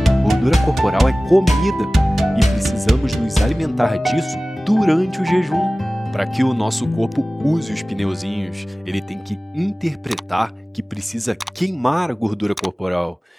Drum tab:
SD |--o---o-|--o---o-|--------|--------|
FT |oo-oo---|oo-ooo--|--------|--------|
BD |o-o-o-o-|o-o-o-o-|--------|--------|

SD |--------|--------|
FT |--------|--------|
BD |--------|--------|